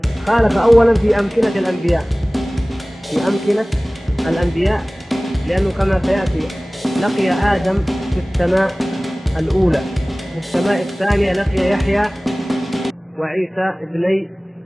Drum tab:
RD |x-x-x-x-x-xxx-x-|xxx-x-x-x---xxx-|x-x-x-x-x-xxx-x-|xxx-x-x-x---xxxx|
HH |----------------|----------o-----|----------------|----------o-----|
SD |-o--oo---o--ooo-|----oo-o---oo---|-o--oo---o--oo-o|----oo-o---ooooo|
BD |o--o--o-o-------|o-oo--o---------|o--o--o-o-----o-|o-oo--o---------|

RD |x-x-x-x-x-xxx-x-|xxx-x-x-x---xxx-|x-x-x-x-xxx-x-xx|
HH |----------------|----------o-----|----------------|
SD |-o--oo---o--ooo-|----oo-o---oo---|-o--oo-o--oooooo|
BD |o--o--o-o-------|o-oo--o---------|o--o--o---------|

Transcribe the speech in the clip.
خالف أولا في أمكنة الأنبياء. في أمكنة الأنبياء لأنه كما سيأتي لقي آدم في السماء الأولى. في السماء الثانية لقي يحيى وعيسى ابني